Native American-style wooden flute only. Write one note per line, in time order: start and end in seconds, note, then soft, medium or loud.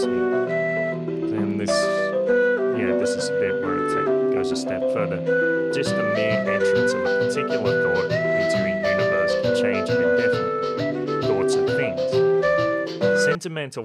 0.03 0.47 F#4 medium
0.48 0.90 E5 medium
1.68 2.10 D5 medium
2.27 2.59 B4 loud
2.57 2.74 G4 medium
2.72 3.04 F#4 medium
3.02 3.16 B4 medium
3.17 3.23 C5 medium
3.22 3.61 B4 medium
3.61 3.67 B4 medium
3.66 4.08 A4 medium
4.06 4.51 G4 medium
5.26 5.87 B4 medium
5.86 6.17 D5 loud
6.15 6.45 E5 loud
6.45 6.59 D5 medium
6.60 6.91 B4 loud
6.90 7.06 C5 loud
7.05 7.34 B4 loud
7.34 7.49 A4 medium
7.50 7.56 B4 medium
7.64 8.06 B4 loud
8.09 8.85 E5 loud
8.83 9.43 D5 loud
9.43 9.75 B4 loud
9.43 9.48 C5 medium
9.73 9.87 A4 medium
9.88 10.35 B4 medium
10.33 10.81 A4 medium
10.79 10.93 E5 medium
10.93 11.06 F#4 medium
11.07 11.21 A4 medium
11.24 11.70 G4 medium
11.68 11.83 B4 medium
12.12 12.40 G4 medium
12.42 12.83 D5 medium
13.01 13.33 B4 loud
13.31 13.35 A4 loud